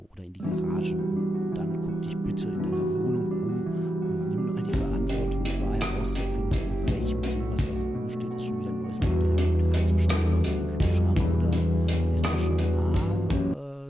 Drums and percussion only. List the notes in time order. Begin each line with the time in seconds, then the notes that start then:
4.73 kick, closed hi-hat
5.09 closed hi-hat
5.45 closed hi-hat
5.81 cross-stick, closed hi-hat
6.15 closed hi-hat
6.51 kick, closed hi-hat
6.88 kick, closed hi-hat
7.23 closed hi-hat
7.59 kick, closed hi-hat
9.02 kick, closed hi-hat
9.38 closed hi-hat
9.74 closed hi-hat
10.09 cross-stick, closed hi-hat
10.44 closed hi-hat
10.80 kick, closed hi-hat
11.16 kick, closed hi-hat
11.53 closed hi-hat
11.88 closed hi-hat
12.24 cross-stick, closed hi-hat
12.58 closed hi-hat
12.94 kick, closed hi-hat
13.30 kick, closed hi-hat